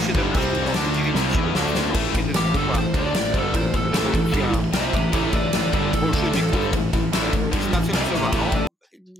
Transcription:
Already playing: fingered electric bass A1, distorted electric guitar A2 E3
0.14 fingered electric bass G1, distorted electric guitar G2 D3 G3, kick, crash
0.34 fingered electric bass C2, distorted electric guitar C3 G3 C4, kick, crash
0.55 crash
0.65 snare
0.74 fingered electric bass D2, distorted electric guitar D3 A3 D4, snare, crash
0.94 crash
1.15 fingered electric bass C2, distorted electric guitar C3 G3 C4, snare
1.35 fingered electric bass E2, distorted electric guitar E3 B3 E4, kick
1.55 fingered electric bass D2, distorted electric guitar D3 A3 D4, snare
1.75 snare
1.95 fingered electric bass A1, distorted electric guitar A2 E3 A3, kick, crash
2.14 fingered electric bass A1, distorted electric guitar A2 E3, kick, ride
2.34 fingered electric bass A1, distorted electric guitar A2 E3, lead electric guitar G4, snare, ride
2.54 fingered electric bass G1, distorted electric guitar G2 D3 G3, lead electric guitar A4, kick, ride
2.74 fingered electric bass A1, distorted electric guitar A2 E3, kick, ride
2.78 lead electric guitar C5
2.94 fingered electric bass D2, distorted electric guitar D3 A3 D4, kick, ride
2.99 lead electric guitar D5
3.14 fingered electric bass A1, distorted electric guitar A2 E3, snare, ride
3.34 fingered electric bass G1, distorted electric guitar G2 D3 G3, kick, ride
3.38 lead electric guitar A4
3.54 fingered electric bass A1, distorted electric guitar A2 E3, lead electric guitar C5, kick, ride
3.74 fingered electric bass A1, distorted electric guitar A2 E3, lead electric guitar A4, kick, ride
3.93 fingered electric bass A1, distorted electric guitar A2 E3 A3, snare, ride
4.13 fingered electric bass A1, distorted electric guitar A2 E3, kick, ride
4.32 fingered electric bass G1, distorted electric guitar G2 D3 G3, kick, ride
4.53 fingered electric bass A1, distorted electric guitar A2 E3, kick, ride
4.73 fingered electric bass C2, distorted electric guitar C3 G3 C4, lead electric guitar G4 E5, snare, ride
4.93 fingered electric bass A1, distorted electric guitar A2 E3, lead electric guitar G4 E5, kick, ride
5.12 fingered electric bass A1, distorted electric guitar A2 E3 A3, lead electric guitar G4 E5, kick, ride
5.33 fingered electric bass A1, distorted electric guitar A2 E3, lead electric guitar A4 D5, kick, ride
5.53 fingered electric bass A1, distorted electric guitar A2 E3, lead electric guitar A4 D5, snare, ride
5.72 fingered electric bass G1, distorted electric guitar G2 D3 G3, lead electric guitar A4 D5, kick, ride
5.93 fingered electric bass A1, distorted electric guitar A2 E3, lead electric guitar A4, kick, ride
6.13 fingered electric bass D2, distorted electric guitar D3 A3 D4, kick, ride
6.32 fingered electric bass A1, distorted electric guitar A2 E3, snare, ride
6.53 fingered electric bass G1, distorted electric guitar G2 D3 G3, kick, ride
6.73 fingered electric bass A1, distorted electric guitar A2 E3, kick, ride
6.93 fingered electric bass A1, distorted electric guitar A2 E3, kick, ride
7.13 fingered electric bass A1, distorted electric guitar A2 E3 A3, snare, ride
7.32 fingered electric bass A1, distorted electric guitar A2 E3, kick, ride
7.52 fingered electric bass G1, distorted electric guitar G2 D3 G3, kick, ride
7.73 fingered electric bass A1, distorted electric guitar A2 E3, kick, ride
7.92 fingered electric bass C2, distorted electric guitar C3 G3 C4, lead electric guitar G4, snare, ride
7.97 lead electric guitar E5
8.12 fingered electric bass A1, distorted electric guitar A2 E3, lead electric guitar G4 E5, snare
8.32 fingered electric bass A1, distorted electric guitar A2 E3 A3, lead electric guitar G4 E5, kick, ride
8.52 fingered electric bass A1, distorted electric guitar A2 E3, lead electric guitar A4 D5, kick, ride

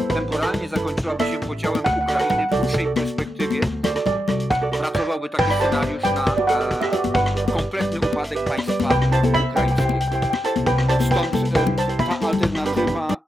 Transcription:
Already playing: ukulele E4 A4 B4
0.10 upright bass A1, steel pan B4, kick, closed hi-hat
0.31 ukulele E4 A4 D5, cross-stick, closed hi-hat
0.42 ukulele E4 A4 B4, cross-stick, closed hi-hat
0.54 upright bass E2, kick, closed hi-hat, low conga
0.75 upright bass F#1, ukulele E4 A4 B4, closed hi-hat, low conga
0.87 closed hi-hat
0.97 kick, closed hi-hat
1.07 ukulele E4 A4 D5
1.19 ukulele E4 A4 D5, steel pan E5, cross-stick, closed hi-hat, high conga
1.31 closed hi-hat
1.42 upright bass A1, kick, closed hi-hat
1.63 ukulele E4 A4 D5, closed hi-hat, low conga
1.75 closed hi-hat, high conga
1.84 upright bass D2, steel pan F#5, kick, closed hi-hat
1.93 steel pan F#5
2.01 steel pan F#5
2.07 ukulele F#4 A4 D5, steel pan F#5, cross-stick, closed hi-hat
2.15 ukulele F#4, steel pan F#5, cross-stick, closed hi-hat
2.20 ukulele A4 B4, steel pan F#5
2.30 upright bass A1, steel pan F#5, kick, closed hi-hat, low conga
2.38 steel pan F#5
2.51 upright bass C2, ukulele F#4 A4 C5, steel pan D5, closed hi-hat, low conga
2.63 closed hi-hat, high conga
2.73 steel pan A4, kick, closed hi-hat
2.84 ukulele F#4 A4 D5
2.96 ukulele F#4 A4 D5, cross-stick, closed hi-hat, high conga
3.07 closed hi-hat
3.18 upright bass D2, kick, closed hi-hat
3.39 ukulele F#4 A4 C5, closed hi-hat, low conga
3.50 closed hi-hat, high conga
3.62 upright bass D2, kick, closed hi-hat
3.83 ukulele F#4 A4 C5, steel pan D5, cross-stick, closed hi-hat, low conga
3.94 ukulele F#4 A4 D5, cross-stick, closed hi-hat
4.06 upright bass A1, steel pan D5, kick, closed hi-hat, low conga
4.28 upright bass C2, ukulele F#4 A4 D5, cross-stick, closed hi-hat, low conga
4.40 closed hi-hat
4.50 steel pan F#5, kick, closed hi-hat
4.61 ukulele F#4 A4 D5
4.72 ukulele F#4 A4 D5, cross-stick, closed hi-hat
4.84 closed hi-hat
4.95 steel pan D5, kick, crash
5.39 upright bass G1, steel pan B4 G5, kick, crash
5.50 steel pan D5 B5, cross-stick
5.59 ukulele G4 B4 D5, steel pan C5 A5, closed hi-hat
5.71 ukulele G4 B4 E5, closed hi-hat, high conga
5.83 kick, closed hi-hat
6.03 upright bass G1, ukulele G4 B4 D5, steel pan B4 G5, closed hi-hat, low conga
6.16 closed hi-hat
6.26 ukulele G4 B4 D5, kick, closed hi-hat
6.37 steel pan F#4 D5, high conga
6.47 steel pan A4 F#5, closed hi-hat
6.60 ukulele G4 B4 D5, closed hi-hat
6.71 kick, closed hi-hat
6.81 steel pan G4 E5, cross-stick, high conga
6.92 steel pan F#4 D5, ukulele G4 B4 D5, closed hi-hat, low conga
7.04 upright bass G1, closed hi-hat, high conga
7.14 upright bass G1, steel pan B4 F#5, kick, closed hi-hat
7.26 cross-stick
7.36 ukulele G4 B4 D5, closed hi-hat
7.47 ukulele G4 B4 D5, closed hi-hat, high conga
7.58 kick, closed hi-hat
7.79 upright bass G1, ukulele G4 B4 D5, closed hi-hat, low conga
7.92 closed hi-hat
8.02 ukulele G4 B4 D5, kick, closed hi-hat
8.13 high conga
8.24 ukulele E5, closed hi-hat
8.35 ukulele G4 B4 E5, closed hi-hat
8.46 ukulele D5, kick, closed hi-hat
8.58 cross-stick, high conga
8.67 ukulele G4 B4 D5, closed hi-hat, low conga
8.80 upright bass G2, closed hi-hat, high conga
8.90 upright bass C2, steel pan B4 G5, kick, closed hi-hat
9.02 cross-stick
9.11 ukulele E4 G4 C5, steel pan C5 A5, closed hi-hat
9.22 ukulele E4 G4 A4, closed hi-hat, high conga
9.34 steel pan E5 B5, kick, closed hi-hat
9.55 upright bass C2, ukulele E4 G4 C5, steel pan B4 G5, closed hi-hat, low conga
9.64 steel pan G5, closed hi-hat
9.71 steel pan G5
9.78 ukulele E4 G4 C5, steel pan G5, kick, closed hi-hat
9.85 steel pan G5
9.89 high conga
9.93 steel pan G5
10.00 steel pan G5, closed hi-hat
10.08 ukulele E4, steel pan G5, closed hi-hat
10.12 ukulele G4 C5, steel pan G5
10.22 steel pan G5, kick, closed hi-hat
10.30 steel pan G5, cross-stick, high conga
10.44 ukulele E4 G4 A4, steel pan C5 A5, closed hi-hat
10.56 upright bass C2, closed hi-hat, high conga
10.66 upright bass C2, steel pan B4 G5, kick, closed hi-hat
10.78 cross-stick
10.88 ukulele E4 G4 D5, steel pan C5 A5, closed hi-hat
10.99 ukulele E4 G4 C5, closed hi-hat, high conga
11.11 steel pan B4 G5, kick, closed hi-hat
11.23 cross-stick
11.32 upright bass C2, ukulele E4 G4 A4, closed hi-hat, high conga, low conga
11.45 closed hi-hat
11.54 ukulele E4 G4 C5, steel pan B4 G5, kick, closed hi-hat
11.67 high conga, low conga
11.77 steel pan C5 A5, closed hi-hat
11.87 ukulele E4 G4 C5, closed hi-hat
11.99 steel pan E5 B5, kick, closed hi-hat, high conga
12.11 cross-stick, high conga
12.20 ukulele E4 G4 A4, closed hi-hat, low conga
12.33 upright bass D2, closed hi-hat, low conga
12.43 upright bass G1, kick, closed hi-hat
12.55 cross-stick
12.65 ukulele D4 G4 B4, closed hi-hat
12.75 ukulele D4 G4 B4, closed hi-hat, high conga
12.87 kick, closed hi-hat
13.09 upright bass G1, ukulele D4 G4 D5, closed hi-hat, low conga

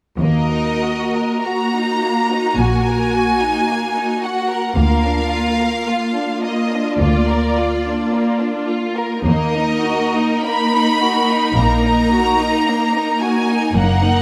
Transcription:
0.20 cello section D#2, double bass section D#2, viola section A#3 F#4, violin section A#3 A#4 D#5
0.53 violin section D#4
0.83 violin section F#4
1.15 violin section A#4
1.43 violin section F#4 A#5
1.75 violin section D#4
2.04 violin section A#3
2.32 violin section D#4
2.56 double bass section A#1, cello section A#2, violin section F#4 G#5
2.87 violin section A#4
3.14 violin section F#4
3.41 violin section D#4
3.68 violin section A#3
3.95 violin section D#4
4.22 violin section F#4 F#5
4.49 violin section A#4
4.75 double bass section D2, cello section D2, viola section A#3 F4, violin section A#3 A#4 F5
5.05 violin section D4
5.32 violin section F4
5.60 violin section A#4
5.88 violin section F4
6.15 violin section D4
6.44 violin section A#3 D#5
6.73 violin section D4
7.00 cello section D2, double bass section D2, violin section F4 D5
7.29 violin section A#4
7.57 violin section F4
7.86 violin section D4
8.13 violin section A#3
8.41 violin section D4
8.68 violin section F4
8.96 violin section A#4
9.25 double bass section D#2, cello section D#2, violin section A#3 A#4 D#5, viola section A#3 D#4
9.54 violin section D#4
9.85 violin section F#4
10.16 violin section D#4
10.46 violin section A#3 B5
10.76 violin section D#4
11.02 violin section F#4
11.30 violin section D#4
11.57 double bass section A#1, cello section A#2, violin section A#3 A#5
11.85 violin section D#4
12.13 violin section F#4
12.40 violin section D#4
12.68 violin section A#3
12.94 violin section D#4
13.20 violin section F#4 G#5
13.49 violin section D#4
13.73 double bass section F#1, cello section F#2, viola section A#3 D#4, violin section A#3 A#4 F#5
14.03 violin section D#4

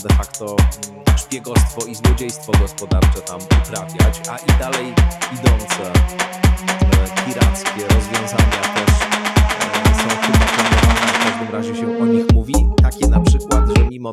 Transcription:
Already playing: riser
0.10 kick, clap, shaker
0.23 shaker
0.34 open hi-hat
0.47 shaker
0.59 kick, clap, shaker
0.72 shaker
0.83 open hi-hat
1.07 kick, clap, shaker
1.21 shaker
1.32 open hi-hat
1.45 shaker
1.56 kick, clap, shaker
1.69 shaker
1.80 open hi-hat
1.94 shaker
2.05 kick, clap, shaker
2.18 shaker
2.29 open hi-hat
2.43 shaker
2.54 kick, clap, shaker
2.67 shaker
2.78 open hi-hat
2.91 kick
3.03 kick, clap, shaker
3.16 shaker
3.27 open hi-hat
3.40 shaker
3.51 kick, clap, shaker
3.65 shaker
3.76 open hi-hat
3.89 shaker
4.00 kick, clap, shaker
4.13 shaker
4.24 open hi-hat
4.38 shaker
4.49 kick, clap, shaker
4.62 shaker
4.73 clap, open hi-hat
4.98 kick, clap, shaker
5.11 shaker
5.22 clap, open hi-hat
5.35 shaker
5.46 kick, clap, shaker
5.60 shaker
5.71 clap, open hi-hat
5.84 shaker
5.95 kick, clap, shaker
6.09 shaker
6.20 clap, open hi-hat
6.33 shaker
6.44 kick, clap, shaker
6.57 shaker
6.68 clap, open hi-hat
6.82 kick
6.93 kick, clap, shaker
7.06 shaker
7.17 clap, open hi-hat
7.30 shaker
7.42 kick, clap, shaker
7.55 shaker
7.66 clap, open hi-hat
7.79 shaker
7.90 kick, clap, shaker
8.03 shaker
8.15 clap, open hi-hat
8.28 shaker
8.39 kick, clap, shaker
8.52 clap, shaker
8.64 clap, open hi-hat
8.77 clap
8.88 kick, clap, shaker
9.01 clap, shaker
9.12 clap, open hi-hat
9.26 clap, shaker
9.37 kick, clap, shaker
9.50 clap, shaker
9.61 clap, open hi-hat
9.74 clap, shaker
9.85 kick, clap, shaker
9.99 clap, shaker
10.10 clap, open hi-hat
10.23 clap, shaker
10.34 kick, clap, shaker
10.41 clap
10.48 clap, shaker
10.53 clap
10.59 clap, open hi-hat
10.65 clap
10.72 kick, clap, shaker
10.78 clap
10.83 kick, clap, shaker
10.90 clap
10.96 clap, shaker
11.02 clap
11.08 clap, open hi-hat
11.14 clap
11.21 clap, shaker
11.26 clap
11.32 swell
12.29 synth texture G#3 G#4, kick
12.54 fm bass A#1, open hi-hat, low woodblock, shaker
12.78 kick
12.91 shaker
13.03 fm bass A#1, open hi-hat
13.16 low conga, low woodblock
13.27 kick
13.40 shaker
13.51 fm bass A#1, open hi-hat, cowbell
13.76 finger snap, kick, low woodblock

